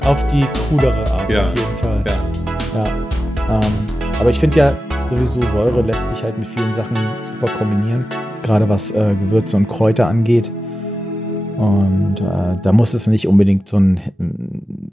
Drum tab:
HH |xxxxxxxx|xxxxxxxx|--------|--------|
CP |------x-|--------|--------|--------|
SD |--o---o-|--o---o-|--------|--------|
BD |o--ooo-o|o---oo--|--------|--------|

HH |--------|--------|--------|
CP |--------|--------|--------|
SD |--------|--------|--------|
BD |--------|--------|--------|